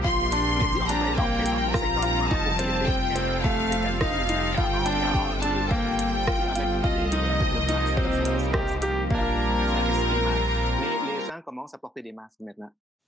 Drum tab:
HH |-x-x-x-x|-x-x-x-x|-x-x-x-x|-x-x-x-x|
SD |------r-|------r-|------r-|------r-|
BD |o-o-o-o-|o-o-o-o-|o-o-o-o-|o-o-o-o-|

HH |--------|
SD |--------|
BD |o-------|